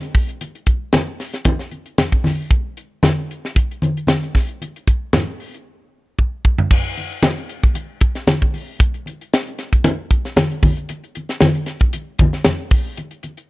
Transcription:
0.03 closed hi-hat soft
0.15 kick medium
0.15 open hi-hat medium
0.29 closed hi-hat soft
0.41 closed hi-hat medium
0.41 muted conga soft
0.55 closed hi-hat soft
0.66 kick medium
0.66 closed hi-hat medium
0.93 snare medium
0.93 closed hi-hat medium
0.93 muted conga soft
0.93 high conga medium
1.20 snare soft
1.20 open hi-hat medium
1.33 snare soft
1.33 closed hi-hat soft
1.45 kick medium
1.45 closed hi-hat medium
1.45 muted conga soft
1.45 high conga medium
1.59 snare soft
1.59 closed hi-hat soft
1.71 closed hi-hat soft
1.71 muted conga soft
1.86 closed hi-hat soft
1.98 snare medium
1.98 closed hi-hat medium
1.98 high conga medium
2.12 kick medium
2.12 closed hi-hat soft
2.24 snare soft
2.24 open hi-hat medium
2.24 high conga medium
2.51 kick medium
2.51 closed hi-hat medium
2.51 muted conga soft
2.77 closed hi-hat medium
3.03 snare medium
3.03 closed hi-hat medium
3.03 muted conga soft
3.03 high conga loud
3.31 closed hi-hat medium
3.45 snare soft
3.55 kick medium
3.55 closed hi-hat medium
3.55 muted conga soft
3.71 closed hi-hat soft
3.82 closed hi-hat medium
3.82 muted conga soft
3.82 high conga medium
3.97 closed hi-hat soft
4.07 snare medium
4.07 closed hi-hat medium
4.07 high conga medium
4.23 closed hi-hat soft
4.35 kick medium
4.35 snare soft
4.35 open hi-hat medium
4.49 closed hi-hat soft
4.62 closed hi-hat medium
4.62 muted conga soft
4.76 closed hi-hat soft
4.88 kick medium
4.88 closed hi-hat medium
5.13 snare loud
5.13 closed hi-hat medium
5.13 muted conga soft
5.13 high conga medium
5.13 low conga medium
5.40 open hi-hat medium
5.54 closed hi-hat soft
6.19 kick soft
6.45 kick medium
6.58 floor tom medium
6.71 kick medium
6.71 crash medium
6.71 muted conga soft
6.84 closed hi-hat soft
6.97 closed hi-hat medium
6.97 muted conga soft
7.11 closed hi-hat soft
7.23 snare loud
7.23 closed hi-hat medium
7.23 high conga loud
7.38 closed hi-hat soft
7.49 closed hi-hat medium
7.64 kick medium
7.64 closed hi-hat soft
7.74 closed hi-hat medium
7.74 muted conga soft
8.01 kick medium
8.01 closed hi-hat medium
8.15 snare soft
8.15 closed hi-hat soft
8.27 snare loud
8.27 closed hi-hat medium
8.27 high conga medium
8.42 kick medium
8.54 open hi-hat medium
8.54 muted conga soft
8.79 kick loud
8.79 closed hi-hat medium
8.79 muted conga soft
8.94 closed hi-hat soft
9.06 closed hi-hat medium
9.06 muted conga soft
9.21 closed hi-hat soft
9.33 snare loud
9.33 closed hi-hat medium
9.47 closed hi-hat soft
9.59 snare soft
9.59 closed hi-hat medium
9.73 kick medium
9.73 closed hi-hat soft
9.84 closed hi-hat medium
9.84 muted conga soft
9.84 high conga loud
10.11 kick medium
10.11 closed hi-hat medium
10.25 snare soft
10.25 closed hi-hat soft
10.36 snare loud
10.36 closed hi-hat medium
10.36 high conga medium
10.51 closed hi-hat soft
10.63 kick medium
10.63 open hi-hat medium
10.63 muted conga soft
10.63 high conga medium
10.77 closed hi-hat soft
10.89 closed hi-hat medium
10.89 muted conga soft
11.04 closed hi-hat soft
11.15 closed hi-hat medium
11.15 muted conga soft
11.29 snare soft
11.29 closed hi-hat soft
11.40 snare medium
11.40 closed hi-hat medium
11.40 high conga loud
11.55 closed hi-hat soft
11.66 snare soft
11.66 closed hi-hat medium
11.80 kick medium
11.80 closed hi-hat soft
11.93 closed hi-hat medium
11.93 muted conga soft
12.19 kick medium
12.19 closed hi-hat medium
12.19 high conga medium
12.33 snare soft
12.33 closed hi-hat soft
12.44 snare loud
12.44 closed hi-hat medium
12.44 high conga medium
12.71 kick loud
12.71 open hi-hat medium
12.71 muted conga soft
12.97 closed hi-hat medium
12.97 muted conga soft
13.11 closed hi-hat soft
13.23 closed hi-hat medium
13.23 muted conga soft
13.37 closed hi-hat soft

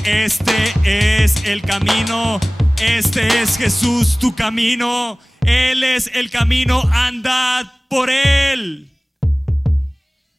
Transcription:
0.05 closed hi-hat soft
0.13 mid tom medium
0.30 closed hi-hat medium
0.40 mid tom medium
0.48 clap loud
0.58 mid tom medium
0.66 closed hi-hat medium
0.76 kick loud
0.76 mid tom medium
1.01 kick medium
1.01 closed hi-hat medium
1.01 mid tom medium
1.19 kick loud
1.19 mid tom medium
1.36 closed hi-hat medium
1.36 mid tom medium
1.46 closed hi-hat soft
1.64 mid tom medium
1.72 closed hi-hat medium
1.81 mid tom medium
1.89 clap loud
1.99 mid tom medium
2.07 closed hi-hat medium
2.25 mid tom medium
2.42 closed hi-hat medium
2.42 mid tom medium
2.60 kick loud
2.60 mid tom medium
2.78 closed hi-hat medium
2.87 closed hi-hat soft
2.87 mid tom medium
3.05 mid tom medium
3.13 closed hi-hat medium
3.23 mid tom medium
3.30 clap loud
3.48 closed hi-hat medium
3.48 mid tom medium
3.66 mid tom medium
3.83 closed hi-hat medium
3.83 mid tom medium
4.01 kick loud
5.42 kick loud
6.40 kick loud
6.66 kick medium
6.84 kick loud
8.25 kick loud
9.23 kick loud
9.48 kick medium
9.66 kick loud

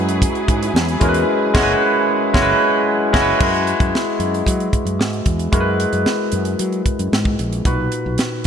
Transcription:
0.00 0.26 F#2 medium
0.00 3.36 F#3 medium
0.00 0.97 G#3 medium
0.00 0.97 C#4 medium
0.00 0.97 E4 medium
0.00 3.36 E4 medium
0.00 0.97 F#4 medium
0.00 3.36 G#4 medium
0.00 1.01 B4 medium
0.00 3.37 B4 medium
0.09 closed hi-hat medium
0.22 kick medium
0.22 closed hi-hat loud
0.35 closed hi-hat soft
0.48 0.69 G#2 medium
0.48 kick medium
0.48 closed hi-hat medium
0.63 closed hi-hat medium
0.74 0.95 E2 medium
0.74 snare loud
0.88 closed hi-hat soft
1.00 1.22 E2 loud
1.00 1.27 G#3 medium
1.00 1.27 C#4 medium
1.00 1.27 E4 medium
1.00 1.28 F#4 medium
1.00 1.08 A#4 medium
1.00 kick medium
1.00 closed hi-hat medium
1.09 1.31 B4 medium
1.14 closed hi-hat medium
1.54 1.72 F#1 loud
1.54 1.72 G#3 loud
1.54 1.73 C#4 loud
1.54 1.73 E4 loud
1.54 1.73 F#4 loud
1.54 kick loud
1.54 snare loud
1.54 crash medium
1.63 1.77 B4 loud
2.33 2.52 F#1 medium
2.33 2.52 G#3 loud
2.33 2.52 C#4 loud
2.33 2.52 E4 loud
2.33 2.53 F#4 medium
2.33 kick loud
2.33 snare loud
2.42 2.57 B4 loud
3.13 3.32 F#1 loud
3.13 3.31 G#3 loud
3.13 3.31 C#4 loud
3.13 3.32 E4 loud
3.13 3.32 F#4 loud
3.13 kick loud
3.13 snare loud
3.13 crash medium
3.22 3.36 B4 loud
3.39 3.72 F#2 loud
3.39 5.48 G#3 medium
3.39 5.49 E4 medium
3.39 5.49 F#4 medium
3.39 3.47 A#4 medium
3.39 kick loud
3.39 crash medium
3.48 5.53 B4 medium
3.54 closed hi-hat soft
3.67 closed hi-hat medium
3.80 3.91 F#2 medium
3.80 kick loud
3.80 closed hi-hat medium
3.95 snare loud
4.20 4.41 F#2 medium
4.20 closed hi-hat medium
4.34 closed hi-hat medium
4.46 4.68 F#3 medium
4.46 kick medium
4.46 closed hi-hat loud
4.60 closed hi-hat soft
4.73 kick medium
4.73 closed hi-hat medium
4.85 4.99 F#2 medium
4.85 closed hi-hat medium
4.99 5.21 G#2 medium
4.99 snare loud
5.13 closed hi-hat soft
5.26 5.47 E2 medium
5.26 kick medium
5.26 closed hi-hat medium
5.39 closed hi-hat soft
5.52 5.85 F#2 loud
5.52 7.62 G#3 medium
5.52 7.62 E4 medium
5.52 7.62 F#4 medium
5.52 5.60 A#4 medium
5.52 kick loud
5.52 closed hi-hat medium
5.60 7.66 B4 medium
5.80 closed hi-hat medium
5.93 6.03 F#2 medium
5.93 closed hi-hat medium
6.06 snare medium
6.32 6.54 F#2 medium
6.32 closed hi-hat medium
6.45 closed hi-hat soft
6.59 6.81 F#3 medium
6.59 closed hi-hat medium
6.72 closed hi-hat soft
6.86 kick medium
6.86 closed hi-hat medium
6.99 7.10 F#2 medium
6.99 closed hi-hat medium
7.12 7.34 G#2 medium
7.12 snare loud
7.25 kick medium
7.39 7.61 A#1 medium
7.39 closed hi-hat medium
7.53 closed hi-hat soft
7.65 7.87 B1 loud
7.65 8.46 A#2 medium
7.65 8.46 D#4 medium
7.65 8.46 F#4 medium
7.65 8.46 B4 medium
7.65 kick loud
7.65 closed hi-hat medium
7.92 closed hi-hat medium
8.06 8.17 B1 medium
8.18 snare loud
8.18 closed hi-hat medium

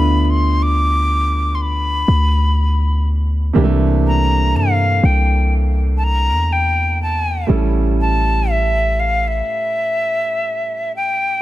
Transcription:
0.00 2.04 D2 loud
0.00 3.51 D3 medium
0.00 3.53 B3 medium
0.00 3.51 D4 medium
0.00 3.51 E4 medium
0.00 3.52 F4 medium
0.00 3.52 A4 medium
0.00 0.24 B5 medium
0.24 0.31 B5 medium
0.30 0.64 C6 medium
0.62 1.56 D6 loud
1.55 1.63 C6 medium
1.61 3.08 B5 medium
2.08 3.52 D2 loud
3.53 4.55 C2 medium
3.53 7.44 C3 medium
3.53 7.45 E3 medium
3.53 7.45 A#3 medium
3.53 7.45 D4 medium
3.53 3.64 G4 medium
3.64 7.49 A3 medium
4.07 4.58 A#5 medium
4.54 5.01 G2 medium
4.54 5.07 F5 medium
5.03 6.32 C2 loud
5.03 5.53 G5 medium
5.97 6.05 A5 medium
6.04 6.54 A#5 loud
6.30 7.45 E2 medium
6.52 7.01 G5 medium
7.02 7.47 A5 medium
7.47 9.42 A1 loud
7.47 11.38 A2 medium
7.47 11.38 G3 medium
7.47 11.39 C#4 medium
7.47 11.39 E4 medium
7.47 11.39 A4 medium
8.01 8.52 A5 loud
8.50 9.01 E5 medium
9.00 9.29 F5 medium
9.28 10.95 E5 medium
10.96 11.42 G5 medium

